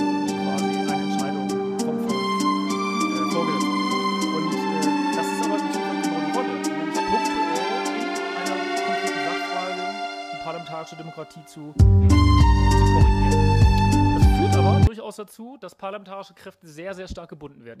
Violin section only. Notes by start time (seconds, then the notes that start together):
Already playing: A5
0.28 G5
2.10 C6
2.71 D6
3.31 C6
4.52 A5
5.74 G5
6.95 A5
7.56 G5
7.86 F5
12.12 C6
12.41 A#5
13.01 A5
14.23 G5
14.83 A5